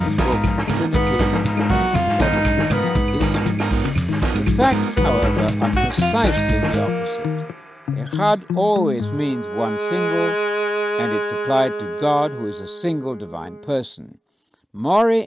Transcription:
0.06 G#2 D#3
0.18 F3 B3 D#4 F4 A#4, kick, snare, ride bell, high conga, shekere
0.32 G#2, ride bell
0.43 F3, kick, snare, ride bell, claves, shekere
0.58 snare
0.67 G#2 F3 G#3 B3 D#4 A#4, snare, ride bell, low conga, claves, shekere
0.93 G#2 D#3 B3 D#4 F4 A#4, kick, ride bell, shekere
1.07 claves
1.19 G#2 F3 B3 D#4 A#4, kick, snare, ride bell, high conga, shekere
1.32 F3 B3 D#4 F4 A#4, snare
1.44 B3 D#4 F4 A#4, snare, ride bell, shekere
1.57 G#3, snare, claves
1.70 F3 B3 D#4 F#4 A#4, kick, open hi-hat, high conga, low conga, shekere
1.83 high conga
1.93 F2 F3 F4, ride bell, high conga, low conga, claves, shekere
2.07 G#2, snare
2.19 D#3 F3 B3 D#4 F4 A#4, kick, snare, ride bell, high conga, low conga, shekere
2.33 G#2, snare, ride bell
2.45 kick, snare, ride bell, claves, shekere
2.57 D#3, snare
2.70 G#2 B3 D#4 F4 A#4, muted clean electric guitar stroke, ride bell, low conga, claves, shekere
2.84 F3
2.95 G#2, kick, ride bell, shekere
3.08 claves
3.20 G#2 D#3 F3 D#4 A#4, kick, snare, ride bell, shekere
3.34 B3 D#4 A#4, snare, ride bell
3.46 F3, ride bell, shekere
3.59 B3 D#4 A#4, snare, claves
3.71 F3 B3 D#4 A#4, kick, open hi-hat, shekere
3.85 C#3, ride bell
3.95 F2, ride bell, claves, shekere
4.09 G#2 D#3, snare
4.22 F3 B3 D#4 A#4, kick, snare, ride bell, shekere
4.35 G#2, ride bell
4.46 F3, kick, ride bell, claves, shekere
4.61 snare
4.71 G#2 F3 G#3 B3 D#4 A#4, ride bell, claves, shekere
4.97 G#2 D#3 B3, kick, ride bell, shekere
5.22 G#2, kick, snare, ride bell, shekere
5.37 F3, snare
5.48 ride bell, shekere
5.62 G#3, snare
5.73 F#4, kick, snare, open hi-hat, shekere
5.88 snare
5.98 F2 F3 F4, ride bell, shekere
6.11 G#2
6.24 D#3 D#4, kick, snare, ride bell, shekere
6.36 G#2, ride bell
6.49 kick, ride bell, shekere
6.62 D#3, snare
6.73 G#2 A#3, ride bell, shekere
6.88 F3
7.25 D#3
7.50 muted clean electric guitar stroke
7.88 C#3
8.13 D#3
8.50 F3
8.76 G#3
9.00 G#2 G#3

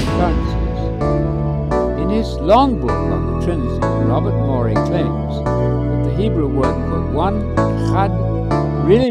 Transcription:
Already playing: E4 B4 F#5
0.07 A1 A2 C#4 E4 A4 B4 C#5, impact
0.50 E5 B5
1.01 D2 D3 D4 E4 F4 A4 D5
1.71 B1 B2 B3 D4 F#4 A4 B4 D5
1.86 F#4
2.24 C#6
2.88 E1 E3 D4 E4 G#4 B4 D5
3.31 B4 F#5
3.82 A1 A2 C#4 E4 A4 B4 C#5
4.25 E5 B5
4.76 D2 D3 D4 E4 F4 A4 D5
5.46 B1 B2 B3 D4 F#4 A4 B4 D5
5.99 F#4 C#6
6.63 E1 E3 D4 E4 G#4 B4 D5
6.90 B4
7.06 F#5
7.57 A1 A2 C#4 E4 A4 B4 C#5
7.82 E5
8.00 B5
8.51 D2 D3 D4 E4 F4 A4 D5

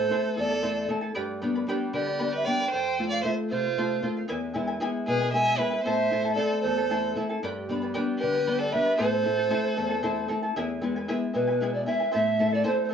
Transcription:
Already playing: A2 A4 C5
0.00 E4 A4 A5
0.10 A3 C4 E4 A4 C5 E5 A5
0.37 E2 E4 A4 D5 E5 A5
0.50 E4 A4 A5
0.62 A3 C4 E4 A4 C5 E5 A5
0.88 A3 C4 E4 A4 E5 A5
1.01 E4 A4 A5
1.15 G2 G4 B4 D5 G5 B5
1.42 G3 B3 D4 B4 D5 G5 B5
1.55 B4 D5 B5
1.67 G3 B3 D4 G4 B4 D5 G5 B5
1.93 D3 G4 B4 D5 G5 B5
2.06 B4 D5 B5
2.19 G3 B3 D4 G4 B4 D5 G5 B5
2.33 B4 E5
2.45 G3 B3 D4 B4 D5 G5 B5
2.60 B4 D5 B5
2.70 F2 A4 C5 F5 G5
2.99 A3 C4 F4 A4 C5 F5
3.09 C5 D5 F5
3.22 A3 C4 F4 A4 C5 E5 F5
3.50 C3 F4 A4 C5 F5
3.64 C5 F5
3.77 A3 C4 F4 A4 C5 F5
4.02 A3 C4 F4 A4 C5 F5
4.17 C5 F5
4.28 E2 E4 G#4 B4 E5 G#5
4.54 G#3 B3 E4 B4 E5 G#5
4.67 E4 B4 G#5
4.80 G#3 B3 E4 G#4 B4 E5 G#5
5.06 B2 E4 G#4 B4 E5 G#5
5.20 E4 B4 G#5
5.32 G#3 B3 E4 G#4 B4 E5 G#5
5.57 G#3 B3 E4 B4 E5
5.61 G#5
5.71 E4 B4 G#5
5.83 A2 E4 A4 C5 E5 A5
6.10 A3 C4 E4 A4 E5 A5
6.25 E4 A4 A5
6.34 A3 C4 E4 A4 C5 D5 E5
6.38 A5
6.61 E2 A4 C5 E5
6.66 E4 A4 A5
6.78 E4 A4 A5
6.90 A3 C4 E4 A4 C5 E5 A5
7.16 A3 C4 E4 A4 E5 A5
7.29 E4 A4 A5
7.43 G2 G4 B4 D5 G5 B5
7.69 G3 B3 D4 B4 D5 G5 B5
7.82 B4 D5 B5
7.94 G3 B3 D4 G4 B4 D5 G5 B5
8.19 G4 B4 D5 G5 B5
8.23 D3
8.33 B4 D5 B5
8.47 G3 B3 D4 G4 B4 D5 G5 B5
8.59 A4 D5
8.72 G3 B3 D4 B4 D5 E5 G5 B5
8.85 B4 D5 B5
8.97 A2 E4 A4 C5 E5 A5
9.23 A3 C4 E4 A4 E5 A5
9.37 E4 A4 A5
9.50 A3 C4 E4 A4 C5 E5 A5
9.76 E2 E4 A4 E5 A5
9.89 E4 A4 A5
10.03 A3 C4 E4 A4 C5 E5 A5
10.28 A3 C4 E4 A4 E5 A5
10.43 E4 A4 A5
10.56 E2 E4 G#4 B4 E5 G#5
10.81 G#3 B3 E4 B4 E5 G#5
10.96 E4 B4 G#5
11.08 G#3 B3 E4 G#4 B4 E5 G#5
11.34 B2 E4 B4 E5 G#5
11.47 E4 B4 G#5
11.60 G#3 B3 E4 G#4 B4 E5 G#5
11.73 D5
11.86 G#3 B3 E4 B4 E5 G#5
12.00 E4 B4 G#5
12.11 A2 E4 A4 C5 E5 A5
12.38 A3 C4 E4 A4 E5 A5
12.52 E4 A4 D5 A5
12.64 A3 C4 E4 A4 C5 E5 A5
12.84 C5
12.89 E4 A4 E5

